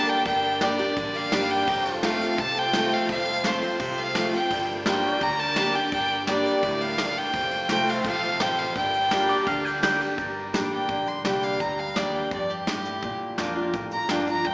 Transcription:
Already playing: steel-string acoustic guitar D3 G3 A#3 D4 G4, violin section G3 A#3 D4 A#4 D5, pedal steel guitar G4 A#4 D5, fiddle A5
0.08 fiddle G5, ride
0.25 fingered electric bass G1, steel-string acoustic guitar G2, fiddle G5, kick, ride
0.44 ride
0.61 steel-string acoustic guitar G3 A#3 D4 G4, fiddle D5, snare, ride
0.79 steel-string acoustic guitar D4 G4, ride
0.96 fingered electric bass A1, steel-string acoustic guitar D3, kick, ride
1.14 fiddle F5, ride
1.32 fingered electric bass G1, steel-string acoustic guitar G3 A#3 D4 G4, snare, ride
1.50 fiddle G5, ride
1.67 fingered electric bass F1, violin section A3 C4 F4 A4 C5, pedal steel guitar G4 A#4 D5, kick, ride
1.85 pedal steel guitar A4, ride
1.94 pedal steel guitar F4 C5
2.03 steel-string acoustic guitar F3 A3 C4 F4, fiddle F5, snare, ride
2.21 ride
2.38 fingered electric bass C2, steel-string acoustic guitar C3, fiddle A5, kick, ride
2.56 fiddle G5, ride
2.73 steel-string acoustic guitar F3 A3 C4 F4, snare, ride
2.91 fiddle F5, ride
3.09 fingered electric bass F1, steel-string acoustic guitar F2, fiddle F5, kick, ride
3.27 ride
3.44 steel-string acoustic guitar F3 A3 C4 F4, fiddle C5, snare, ride
3.62 steel-string acoustic guitar C4 F4, ride
3.79 fingered electric bass C2, steel-string acoustic guitar C3, kick, ride
3.97 fiddle F5, ride
4.15 steel-string acoustic guitar F3 A3 C4 F4, snare, ride
4.33 steel-string acoustic guitar C4 F4, fiddle G5, ride
4.50 fingered electric bass G1, steel-string acoustic guitar G2, violin section G3 D4 A#4 D5, kick, ride
4.68 ride
4.86 steel-string acoustic guitar G3 A#3 D4 G4, pedal steel guitar F4 A#4 C5, fiddle G5, snare, ride
5.03 steel-string acoustic guitar D4 G4, ride
5.12 pedal steel guitar G4 D5
5.21 fingered electric bass D2, steel-string acoustic guitar D3, fiddle A#5, kick, ride
5.39 fiddle A5, ride
5.56 steel-string acoustic guitar G3 A#3 D4 G4, snare, ride
5.74 steel-string acoustic guitar D4 G4, fiddle G5, ride
5.92 fingered electric bass G1, steel-string acoustic guitar G2, fiddle G5, kick, ride
6.10 ride
6.27 steel-string acoustic guitar G3 A#3 D4 G4, fiddle D5, snare, ride
6.45 ride
6.63 fingered electric bass D2, steel-string acoustic guitar A2, kick, ride
6.81 fiddle F5, ride
6.98 steel-string acoustic guitar G2, snare, ride
7.16 fiddle G5, ride
7.33 fingered electric bass F1, steel-string acoustic guitar F2, violin section A3 C4 F4 A4 C5, kick, ride
7.51 ride
7.69 fingered electric bass C2, steel-string acoustic guitar F3 A3 C4 F4, pedal steel guitar G4 A#4 C5, fiddle G5, snare, ride
7.87 pedal steel guitar A4, fiddle F5, ride
7.95 pedal steel guitar F4
8.05 fingered electric bass A#1, steel-string acoustic guitar C3, fiddle F5, kick, ride
8.22 ride
8.40 fingered electric bass A1, steel-string acoustic guitar F2, fiddle G5, snare, ride
8.58 fiddle F5, ride
8.76 fingered electric bass G1, steel-string acoustic guitar G2, violin section G3 A#3 D4 A#4 D5, fiddle G5, kick, ride
8.94 ride
9.11 steel-string acoustic guitar G3 A#3 D4 G4, pedal steel guitar F4 A#4 D5, snare, ride
9.29 clean electric guitar D5, ride
9.36 pedal steel guitar G4
9.47 fingered electric bass D2, steel-string acoustic guitar D3, clean electric guitar F5, kick, ride
9.65 clean electric guitar G5, ride
9.83 steel-string acoustic guitar G3 A#3 D4 G4, clean electric guitar G5, snare, ride
10.01 steel-string acoustic guitar D4 G4, ride
10.17 fingered electric bass G1, steel-string acoustic guitar G2, pedal steel guitar G4 A#4 D5, kick, closed hi-hat
10.53 fingered electric bass A1, steel-string acoustic guitar G3 A#3 D4 G4, snare, closed hi-hat
10.72 fiddle G5
10.89 fingered electric bass A#1, steel-string acoustic guitar D3, kick, closed hi-hat
11.06 fiddle C6, closed hi-hat
11.24 fingered electric bass C2, steel-string acoustic guitar G3 A#3 D4 G4, fiddle G5, snare, closed hi-hat
11.43 fiddle F5, closed hi-hat
11.60 fingered electric bass D2, steel-string acoustic guitar G2, fiddle A#5, kick, closed hi-hat
11.79 fiddle F5
11.96 fingered electric bass D#2, steel-string acoustic guitar G3 A#3 D4 G4, fiddle D5, snare, closed hi-hat
12.14 fiddle G5
12.31 fingered electric bass F2, steel-string acoustic guitar G2, fiddle D5, kick, closed hi-hat
12.50 fiddle G4, closed hi-hat
12.67 fingered electric bass G2, steel-string acoustic guitar A2, snare, closed hi-hat
12.85 closed hi-hat
13.02 fingered electric bass A#2, steel-string acoustic guitar A#2, kick, closed hi-hat
13.21 muted fingered electric bass stroke
13.38 fingered electric bass F2, steel-string acoustic guitar F3 A#3 D4 F4, pedal steel guitar G4 A#4 D5, snare, closed hi-hat
13.56 steel-string acoustic guitar D4 F4
13.63 pedal steel guitar F4
13.74 steel-string acoustic guitar F2, fingered electric bass A2, kick, closed hi-hat
13.91 fiddle A#5, closed hi-hat
14.09 fingered electric bass G2, steel-string acoustic guitar F3 A#3 D4 F4, fiddle G5, snare, closed hi-hat
14.27 steel-string acoustic guitar D4 F4, fiddle A#5, closed hi-hat
14.44 fingered electric bass F2, steel-string acoustic guitar A#2, fiddle G5, kick, closed hi-hat

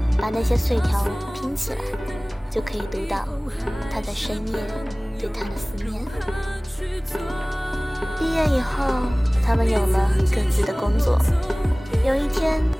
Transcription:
Already playing: sub bass A#1
0.12 closed hi-hat
0.19 cross-stick
0.34 cross-stick, closed hi-hat
0.41 sub bass A#1
0.55 kick, closed hi-hat
0.63 sub bass C#2
0.77 cross-stick, closed hi-hat
0.84 sub bass A#1, kick
0.99 closed hi-hat
1.06 cross-stick
1.21 closed hi-hat
1.28 cross-stick
1.43 closed hi-hat
1.49 sub bass D#1
1.86 closed hi-hat
1.93 cross-stick
2.08 cross-stick, closed hi-hat
2.29 closed hi-hat
2.58 cross-stick
2.73 closed hi-hat
2.80 cross-stick
2.95 closed hi-hat
3.16 closed hi-hat
3.60 closed hi-hat
3.67 cross-stick
3.82 cross-stick, closed hi-hat
4.03 closed hi-hat
4.25 cross-stick, closed hi-hat
4.47 closed hi-hat
4.54 cross-stick
4.69 closed hi-hat
4.76 cross-stick
4.91 closed hi-hat
5.34 closed hi-hat
5.41 cross-stick
5.56 cross-stick, closed hi-hat
5.78 closed hi-hat
6.07 cross-stick
6.21 closed hi-hat
6.28 cross-stick
6.43 closed hi-hat
6.64 closed hi-hat
7.08 closed hi-hat
7.15 cross-stick
7.30 cross-stick, closed hi-hat
7.51 closed hi-hat
7.73 cross-stick, closed hi-hat
7.95 closed hi-hat
8.02 cross-stick
8.17 closed hi-hat
8.24 cross-stick
8.38 closed hi-hat
8.45 sub bass D#1, kick, closed hi-hat
8.82 closed hi-hat
8.89 cross-stick, closed hi-hat
9.04 cross-stick
9.11 sub bass A#1
9.25 closed hi-hat
9.33 closed hi-hat
9.54 kick, cross-stick
9.69 closed hi-hat
9.76 cross-stick, closed hi-hat
10.19 kick, closed hi-hat
10.56 closed hi-hat
10.63 cross-stick, closed hi-hat
10.78 cross-stick
10.85 sub bass A#1
10.99 closed hi-hat
11.06 sub bass C#2, closed hi-hat
11.21 cross-stick
11.28 sub bass D#1, kick
11.43 closed hi-hat
11.50 cross-stick, closed hi-hat
11.64 kick
11.72 cross-stick
11.86 closed hi-hat
11.93 sub bass D#1, kick, closed hi-hat
12.30 closed hi-hat
12.37 cross-stick, closed hi-hat
12.51 cross-stick
12.59 sub bass A#1

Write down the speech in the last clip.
把那些碎条拼起来，就可以读到他在深夜对他的思念。毕业以后，他们有了各自的工作。有一天，